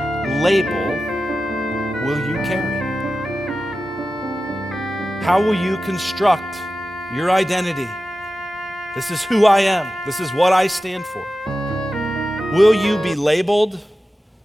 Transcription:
0, 0, Header, 1, 3, 480
1, 0, Start_track
1, 0, Key_signature, -1, "major"
1, 0, Tempo, 848656
1, 847, Tempo, 879765
1, 1807, Tempo, 969305
1, 2287, Tempo, 1039861
1, 2760, Time_signature, 12, 3, 24, 8
1, 4687, Tempo, 1011804
1, 5647, Tempo, 904977
1, 6542, End_track
2, 0, Start_track
2, 0, Title_t, "Oboe"
2, 0, Program_c, 0, 68
2, 0, Note_on_c, 0, 77, 63
2, 139, Note_on_c, 0, 74, 65
2, 147, Note_off_c, 0, 77, 0
2, 381, Note_on_c, 0, 72, 59
2, 389, Note_off_c, 0, 74, 0
2, 502, Note_on_c, 0, 74, 57
2, 511, Note_off_c, 0, 72, 0
2, 615, Note_on_c, 0, 72, 62
2, 624, Note_off_c, 0, 74, 0
2, 1081, Note_off_c, 0, 72, 0
2, 1084, Note_on_c, 0, 71, 58
2, 1312, Note_on_c, 0, 74, 55
2, 1321, Note_off_c, 0, 71, 0
2, 1562, Note_on_c, 0, 72, 57
2, 1571, Note_off_c, 0, 74, 0
2, 1803, Note_on_c, 0, 74, 53
2, 1811, Note_off_c, 0, 72, 0
2, 1918, Note_on_c, 0, 70, 46
2, 1925, Note_off_c, 0, 74, 0
2, 2041, Note_on_c, 0, 69, 50
2, 2048, Note_off_c, 0, 70, 0
2, 2511, Note_on_c, 0, 67, 50
2, 2518, Note_off_c, 0, 69, 0
2, 2756, Note_off_c, 0, 67, 0
2, 2762, Note_on_c, 0, 65, 45
2, 5335, Note_off_c, 0, 65, 0
2, 5416, Note_on_c, 0, 72, 48
2, 5653, Note_on_c, 0, 73, 60
2, 5661, Note_off_c, 0, 72, 0
2, 5900, Note_on_c, 0, 70, 55
2, 5908, Note_off_c, 0, 73, 0
2, 6145, Note_on_c, 0, 75, 61
2, 6153, Note_off_c, 0, 70, 0
2, 6387, Note_on_c, 0, 73, 67
2, 6395, Note_off_c, 0, 75, 0
2, 6542, Note_off_c, 0, 73, 0
2, 6542, End_track
3, 0, Start_track
3, 0, Title_t, "Grand piano"
3, 0, Program_c, 1, 0
3, 0, Control_c, 1, 64, 127
3, 0, Note_on_c, 1, 38, 42
3, 2, Note_on_c, 1, 45, 31
3, 127, Note_on_c, 1, 57, 34
3, 199, Note_off_c, 1, 45, 0
3, 245, Note_on_c, 1, 62, 31
3, 322, Note_off_c, 1, 57, 0
3, 373, Note_on_c, 1, 65, 37
3, 440, Note_off_c, 1, 62, 0
3, 491, Note_on_c, 1, 62, 32
3, 562, Note_off_c, 1, 65, 0
3, 610, Note_on_c, 1, 65, 40
3, 680, Note_off_c, 1, 62, 0
3, 730, Note_on_c, 1, 62, 34
3, 800, Note_off_c, 1, 65, 0
3, 845, Note_on_c, 1, 57, 32
3, 919, Note_off_c, 1, 62, 0
3, 962, Note_on_c, 1, 45, 31
3, 1034, Note_off_c, 1, 57, 0
3, 1081, Note_on_c, 1, 57, 32
3, 1152, Note_off_c, 1, 45, 0
3, 1200, Note_on_c, 1, 45, 29
3, 1272, Note_off_c, 1, 57, 0
3, 1298, Note_off_c, 1, 38, 0
3, 1318, Note_on_c, 1, 36, 44
3, 1319, Note_off_c, 1, 45, 0
3, 1329, Control_c, 1, 64, 0
3, 1404, Control_c, 1, 64, 127
3, 1443, Note_on_c, 1, 43, 29
3, 1564, Note_on_c, 1, 60, 29
3, 1635, Note_off_c, 1, 43, 0
3, 1687, Note_on_c, 1, 62, 32
3, 1759, Note_off_c, 1, 60, 0
3, 1806, Note_on_c, 1, 65, 32
3, 1878, Note_off_c, 1, 62, 0
3, 1920, Note_on_c, 1, 62, 29
3, 1993, Note_off_c, 1, 65, 0
3, 2045, Note_on_c, 1, 65, 33
3, 2113, Note_off_c, 1, 62, 0
3, 2167, Note_on_c, 1, 62, 28
3, 2239, Note_off_c, 1, 65, 0
3, 2286, Note_on_c, 1, 60, 26
3, 2357, Note_off_c, 1, 62, 0
3, 2407, Note_on_c, 1, 43, 24
3, 2472, Note_off_c, 1, 60, 0
3, 2522, Note_on_c, 1, 60, 25
3, 2592, Note_off_c, 1, 43, 0
3, 2640, Note_on_c, 1, 43, 27
3, 2712, Note_off_c, 1, 60, 0
3, 2741, Note_off_c, 1, 36, 0
3, 2743, Note_on_c, 1, 41, 31
3, 2746, Note_on_c, 1, 60, 27
3, 2756, Note_on_c, 1, 64, 23
3, 2759, Note_on_c, 1, 69, 22
3, 2761, Note_off_c, 1, 43, 0
3, 2770, Control_c, 1, 64, 0
3, 2864, Control_c, 1, 64, 127
3, 5620, Note_off_c, 1, 41, 0
3, 5624, Note_off_c, 1, 60, 0
3, 5627, Note_off_c, 1, 64, 0
3, 5629, Note_off_c, 1, 69, 0
3, 5653, Note_on_c, 1, 37, 42
3, 5659, Control_c, 1, 64, 0
3, 5750, Control_c, 1, 64, 127
3, 5776, Note_on_c, 1, 44, 31
3, 5896, Note_on_c, 1, 58, 33
3, 5969, Note_off_c, 1, 44, 0
3, 6021, Note_on_c, 1, 63, 33
3, 6090, Note_off_c, 1, 58, 0
3, 6146, Note_on_c, 1, 65, 36
3, 6213, Note_off_c, 1, 63, 0
3, 6266, Note_on_c, 1, 68, 34
3, 6333, Note_off_c, 1, 65, 0
3, 6382, Note_on_c, 1, 70, 42
3, 6449, Note_off_c, 1, 68, 0
3, 6498, Note_on_c, 1, 68, 36
3, 6542, Note_off_c, 1, 37, 0
3, 6542, Note_off_c, 1, 68, 0
3, 6542, Note_off_c, 1, 70, 0
3, 6542, End_track
0, 0, End_of_file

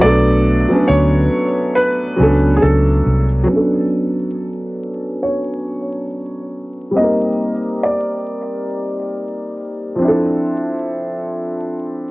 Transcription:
0, 0, Header, 1, 4, 480
1, 0, Start_track
1, 0, Key_signature, 2, "minor"
1, 0, Tempo, 869565
1, 7, Time_signature, 4, 2, 24, 8
1, 6684, End_track
2, 0, Start_track
2, 0, Title_t, "Felt piano"
2, 0, Program_c, 0, 0
2, 7, Note_on_c, 0, 74, 100
2, 484, Note_on_c, 0, 73, 80
2, 501, Note_off_c, 0, 74, 0
2, 967, Note_on_c, 0, 71, 88
2, 980, Note_off_c, 0, 73, 0
2, 1395, Note_off_c, 0, 71, 0
2, 1417, Note_on_c, 0, 68, 54
2, 1447, Note_off_c, 0, 68, 0
2, 1448, Note_on_c, 0, 69, 58
2, 1812, Note_off_c, 0, 69, 0
2, 2886, Note_on_c, 0, 73, 89
2, 3845, Note_on_c, 0, 75, 96
2, 3875, Note_off_c, 0, 73, 0
2, 4324, Note_on_c, 0, 74, 78
2, 4340, Note_off_c, 0, 75, 0
2, 5503, Note_off_c, 0, 74, 0
2, 6684, End_track
3, 0, Start_track
3, 0, Title_t, "Felt piano"
3, 0, Program_c, 1, 0
3, 0, Control_c, 1, 64, 127
3, 0, Note_on_c, 1, 54, 75
3, 0, Note_on_c, 1, 59, 70
3, 9, Note_on_c, 1, 57, 67
3, 14, Control_c, 1, 64, 0
3, 18, Note_on_c, 1, 62, 69
3, 27, Note_on_c, 1, 69, 81
3, 122, Control_c, 1, 64, 127
3, 316, Note_off_c, 1, 54, 0
3, 320, Note_off_c, 1, 59, 0
3, 325, Note_off_c, 1, 57, 0
3, 329, Note_off_c, 1, 62, 0
3, 333, Note_off_c, 1, 69, 0
3, 378, Note_on_c, 1, 54, 70
3, 386, Note_on_c, 1, 59, 65
3, 395, Note_on_c, 1, 61, 57
3, 403, Note_on_c, 1, 62, 66
3, 412, Note_on_c, 1, 71, 71
3, 1089, Note_off_c, 1, 54, 0
3, 1093, Note_off_c, 1, 59, 0
3, 1097, Note_off_c, 1, 61, 0
3, 1102, Note_off_c, 1, 62, 0
3, 1106, Note_off_c, 1, 71, 0
3, 1195, Note_on_c, 1, 54, 73
3, 1203, Note_on_c, 1, 59, 60
3, 1211, Note_on_c, 1, 61, 58
3, 1220, Note_on_c, 1, 62, 61
3, 1228, Note_on_c, 1, 69, 75
3, 1831, Note_off_c, 1, 54, 0
3, 1835, Note_off_c, 1, 59, 0
3, 1840, Note_off_c, 1, 61, 0
3, 1844, Note_off_c, 1, 62, 0
3, 1848, Note_off_c, 1, 69, 0
3, 1897, Note_on_c, 1, 54, 74
3, 1913, Note_on_c, 1, 59, 67
3, 1930, Note_on_c, 1, 61, 67
3, 1935, Control_c, 1, 64, 0
3, 1948, Note_on_c, 1, 62, 68
3, 1964, Note_on_c, 1, 69, 79
3, 2023, Control_c, 1, 64, 127
3, 3810, Note_off_c, 1, 54, 0
3, 3814, Note_on_c, 1, 55, 63
3, 3818, Note_off_c, 1, 59, 0
3, 3827, Note_off_c, 1, 61, 0
3, 3831, Note_on_c, 1, 60, 59
3, 3835, Note_off_c, 1, 62, 0
3, 3844, Note_off_c, 1, 69, 0
3, 3849, Note_on_c, 1, 58, 51
3, 3853, Control_c, 1, 64, 0
3, 3866, Note_on_c, 1, 63, 58
3, 3883, Note_on_c, 1, 70, 72
3, 3962, Control_c, 1, 64, 127
3, 5489, Note_off_c, 1, 55, 0
3, 5495, Note_on_c, 1, 53, 67
3, 5497, Note_off_c, 1, 60, 0
3, 5506, Note_off_c, 1, 58, 0
3, 5513, Note_on_c, 1, 60, 69
3, 5514, Note_off_c, 1, 63, 0
3, 5523, Note_off_c, 1, 70, 0
3, 5529, Note_on_c, 1, 62, 66
3, 5535, Control_c, 1, 64, 0
3, 5547, Note_on_c, 1, 64, 67
3, 5564, Note_on_c, 1, 69, 82
3, 5632, Control_c, 1, 64, 127
3, 6684, Note_off_c, 1, 53, 0
3, 6684, Note_off_c, 1, 60, 0
3, 6684, Note_off_c, 1, 62, 0
3, 6684, Note_off_c, 1, 64, 0
3, 6684, Note_off_c, 1, 69, 0
3, 6684, End_track
4, 0, Start_track
4, 0, Title_t, "Fingered electric bass"
4, 0, Program_c, 2, 33
4, 13, Note_on_c, 2, 35, 85
4, 352, Note_off_c, 2, 35, 0
4, 493, Note_on_c, 2, 38, 86
4, 703, Note_off_c, 2, 38, 0
4, 1213, Note_on_c, 2, 37, 73
4, 1423, Note_off_c, 2, 37, 0
4, 1453, Note_on_c, 2, 37, 100
4, 1663, Note_off_c, 2, 37, 0
4, 1692, Note_on_c, 2, 36, 92
4, 1903, Note_off_c, 2, 36, 0
4, 6684, End_track
0, 0, End_of_file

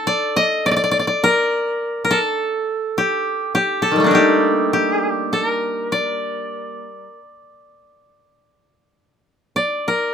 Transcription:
0, 0, Header, 1, 2, 480
1, 0, Start_track
1, 0, Tempo, 1156069
1, 509, Time_signature, 4, 2, 24, 8
1, 1470, Tempo, 1176471
1, 2430, Tempo, 1224490
1, 4092, End_track
2, 0, Start_track
2, 0, Title_t, "Koto"
2, 0, Program_c, 0, 107
2, 0, Note_on_c, 0, 69, 60
2, 29, Note_on_c, 0, 74, 78
2, 151, Note_on_c, 0, 75, 79
2, 176, Note_off_c, 0, 74, 0
2, 274, Note_on_c, 0, 74, 70
2, 295, Note_off_c, 0, 74, 0
2, 296, Note_on_c, 0, 74, 58
2, 299, Note_off_c, 0, 75, 0
2, 316, Note_off_c, 0, 74, 0
2, 317, Note_on_c, 0, 74, 61
2, 346, Note_off_c, 0, 74, 0
2, 347, Note_on_c, 0, 74, 56
2, 378, Note_off_c, 0, 74, 0
2, 380, Note_on_c, 0, 74, 68
2, 411, Note_off_c, 0, 74, 0
2, 413, Note_on_c, 0, 74, 53
2, 444, Note_off_c, 0, 74, 0
2, 445, Note_on_c, 0, 74, 60
2, 513, Note_on_c, 0, 70, 78
2, 538, Note_off_c, 0, 69, 0
2, 847, Note_off_c, 0, 70, 0
2, 849, Note_on_c, 0, 70, 56
2, 875, Note_on_c, 0, 69, 72
2, 899, Note_off_c, 0, 70, 0
2, 1110, Note_off_c, 0, 74, 0
2, 1236, Note_on_c, 0, 67, 66
2, 1471, Note_off_c, 0, 67, 0
2, 1473, Note_on_c, 0, 67, 70
2, 1583, Note_off_c, 0, 69, 0
2, 1584, Note_on_c, 0, 69, 66
2, 1623, Note_on_c, 0, 51, 29
2, 1640, Note_on_c, 0, 55, 33
2, 1657, Note_on_c, 0, 57, 40
2, 1675, Note_on_c, 0, 58, 42
2, 1684, Note_on_c, 0, 62, 43
2, 1702, Note_on_c, 0, 63, 47
2, 1708, Note_off_c, 0, 51, 0
2, 1716, Note_off_c, 0, 67, 0
2, 1718, Note_on_c, 0, 67, 65
2, 1955, Note_off_c, 0, 67, 0
2, 1956, Note_on_c, 0, 67, 63
2, 2199, Note_off_c, 0, 69, 0
2, 2199, Note_on_c, 0, 69, 58
2, 2224, Note_off_c, 0, 57, 0
2, 2252, Note_off_c, 0, 69, 0
2, 2252, Note_on_c, 0, 70, 58
2, 2441, Note_on_c, 0, 74, 65
2, 2464, Note_off_c, 0, 63, 0
2, 2664, Note_off_c, 0, 62, 0
2, 2775, Note_off_c, 0, 67, 0
2, 2797, Note_off_c, 0, 58, 0
2, 2883, Note_off_c, 0, 55, 0
2, 2929, Note_off_c, 0, 70, 0
2, 3855, Note_off_c, 0, 74, 0
2, 3867, Note_on_c, 0, 74, 57
2, 3992, Note_on_c, 0, 70, 54
2, 4092, Note_off_c, 0, 70, 0
2, 4092, Note_off_c, 0, 74, 0
2, 4092, End_track
0, 0, End_of_file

